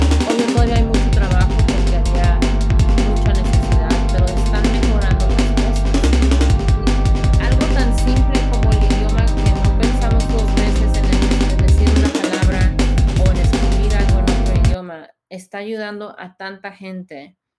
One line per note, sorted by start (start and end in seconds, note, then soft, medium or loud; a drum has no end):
0.00 0.19 D2 medium
0.00 0.53 G3 medium
0.00 0.53 C4 medium
0.00 0.53 D#4 medium
0.00 0.53 G4 medium
0.00 0.58 A#5 medium
0.00 snare loud
0.00 closed hi-hat medium
0.11 snare loud
0.11 closed hi-hat medium
0.20 snare loud
0.20 closed hi-hat medium
0.29 snare loud
0.29 closed hi-hat medium
0.37 snare loud
0.37 closed hi-hat medium
0.39 closed hi-hat medium
0.48 snare loud
0.48 closed hi-hat medium
0.57 2.04 G1 loud
0.57 6.46 A3 medium
0.57 6.46 A#3 medium
0.57 6.46 F4 medium
0.57 12.38 G4 medium
0.57 kick loud
0.57 closed hi-hat medium
0.67 snare soft
0.76 kick loud
0.76 closed hi-hat medium
0.94 snare loud
0.94 closed hi-hat medium
1.13 kick loud
1.13 closed hi-hat medium
1.22 snare soft
1.31 kick medium
1.31 closed hi-hat medium
1.41 kick loud
1.41 closed hi-hat medium
1.50 snare soft
1.59 kick medium
1.59 closed hi-hat medium
1.68 snare loud
1.68 closed hi-hat medium
1.78 snare medium
1.87 snare soft
1.87 closed hi-hat medium
2.05 2.32 G1 loud
2.05 closed hi-hat medium
2.15 snare medium
2.24 kick loud
2.24 closed hi-hat medium
2.33 3.52 G1 medium
2.42 snare loud
2.42 closed hi-hat medium
2.61 closed hi-hat medium
2.70 kick loud
2.79 kick loud
2.79 closed hi-hat medium
2.89 snare soft
2.98 snare loud
2.98 closed hi-hat medium
3.16 closed hi-hat medium
3.26 kick medium
3.35 closed hi-hat medium
3.44 snare soft
3.53 3.80 G1 loud
3.53 kick loud
3.53 closed hi-hat medium
3.63 snare soft
3.72 kick loud
3.72 closed hi-hat medium
3.81 4.82 G1 medium
3.90 snare loud
3.90 closed hi-hat medium
4.09 closed hi-hat medium
4.18 kick medium
4.27 closed hi-hat medium
4.37 snare soft
4.46 closed hi-hat medium
4.55 snare soft
4.64 snare loud
4.64 closed hi-hat medium
4.74 snare medium
4.83 5.00 A1 medium
4.83 snare loud
4.83 closed hi-hat medium
5.01 5.28 G1 loud
5.01 closed hi-hat medium
5.11 kick medium
5.20 closed hi-hat medium
5.29 5.96 G1 medium
5.29 snare soft
5.39 snare loud
5.39 closed hi-hat medium
5.57 snare loud
5.57 closed hi-hat medium
5.76 closed hi-hat medium
5.85 snare soft
5.94 6.03 F1 loud
5.94 snare loud
5.94 closed hi-hat medium
6.04 6.48 C2 medium
6.04 snare loud
6.04 closed hi-hat medium
6.13 snare loud
6.13 closed hi-hat medium
6.22 snare loud
6.22 closed hi-hat medium
6.31 snare loud
6.31 closed hi-hat medium
6.41 snare loud
6.41 closed hi-hat medium
6.50 7.97 G1 loud
6.50 12.38 G3 medium
6.50 12.38 C4 medium
6.50 12.38 D#4 medium
6.50 kick loud
6.50 closed hi-hat medium
6.59 snare soft
6.68 kick medium
6.68 closed hi-hat medium
6.87 snare loud
6.87 closed hi-hat medium
7.05 kick loud
7.05 closed hi-hat medium
7.15 snare soft
7.24 kick medium
7.24 closed hi-hat medium
7.33 kick loud
7.33 closed hi-hat medium
7.43 snare soft
7.52 kick medium
7.52 closed hi-hat medium
7.61 snare loud
7.61 closed hi-hat medium
7.71 snare medium
7.80 snare soft
7.80 closed hi-hat medium
7.98 8.24 G1 loud
7.98 closed hi-hat loud
8.07 snare soft
8.16 kick loud
8.16 closed hi-hat medium
8.26 9.45 G1 medium
8.35 snare loud
8.35 closed hi-hat medium
8.53 closed hi-hat medium
8.63 kick medium
8.72 kick loud
8.72 closed hi-hat loud
8.81 snare soft
8.90 snare loud
8.90 closed hi-hat medium
9.09 closed hi-hat medium
9.18 kick medium
9.28 closed hi-hat medium
9.37 snare soft
9.46 9.73 G1 loud
9.46 kick loud
9.46 closed hi-hat medium
9.56 snare soft
9.65 kick loud
9.65 closed hi-hat medium
9.74 10.74 G1 medium
9.83 snare loud
9.83 closed hi-hat medium
10.02 closed hi-hat medium
10.11 kick loud
10.20 closed hi-hat medium
10.29 snare soft
10.39 closed hi-hat medium
10.48 snare soft
10.57 snare loud
10.57 closed hi-hat medium
10.67 snare medium
10.75 10.92 A1 medium
10.75 snare soft
10.75 closed hi-hat medium
10.94 11.21 G1 loud
10.94 closed hi-hat loud
11.04 snare medium
11.13 snare loud
11.13 closed hi-hat medium
11.22 11.67 G1 medium
11.22 snare loud
11.22 closed hi-hat medium
11.31 snare loud
11.31 closed hi-hat medium
11.41 snare loud
11.41 closed hi-hat medium
11.50 closed hi-hat medium
11.59 kick loud
11.68 12.04 D2 medium
11.68 kick loud
11.68 closed hi-hat loud
11.78 snare soft
11.87 snare loud
11.87 closed hi-hat medium
11.96 snare loud
11.96 closed hi-hat medium
12.05 snare loud
12.05 closed hi-hat medium
12.15 snare loud
12.15 closed hi-hat medium
12.24 snare loud
12.24 closed hi-hat medium
12.33 snare loud
12.33 closed hi-hat medium
12.42 13.89 G1 loud
12.42 14.74 A3 medium
12.42 14.74 A#3 medium
12.42 14.74 F4 medium
12.42 14.74 G4 loud
12.42 kick loud
12.42 closed hi-hat loud
12.42 closed hi-hat medium
12.52 snare soft
12.52 snare medium
12.61 kick loud
12.61 closed hi-hat medium
12.79 snare loud
12.79 closed hi-hat medium
12.79 closed hi-hat loud
12.89 closed hi-hat soft
12.98 kick loud
12.98 closed hi-hat medium
13.07 snare soft
13.07 snare medium
13.16 kick medium
13.16 closed hi-hat medium
13.16 closed hi-hat loud
13.26 kick loud
13.26 closed hi-hat medium
13.35 snare soft
13.35 closed hi-hat medium
13.44 kick medium
13.44 closed hi-hat medium
13.53 snare loud
13.53 closed hi-hat medium
13.63 snare medium
13.72 snare soft
13.72 closed hi-hat medium
13.82 snare medium
13.90 14.17 G1 loud
13.90 closed hi-hat medium
14.00 snare soft
14.09 kick medium
14.09 closed hi-hat medium
14.18 14.74 G1 medium
14.27 snare loud
14.27 closed hi-hat loud
14.27 closed hi-hat medium
14.46 closed hi-hat medium
14.56 kick medium
14.65 kick loud
14.65 closed hi-hat medium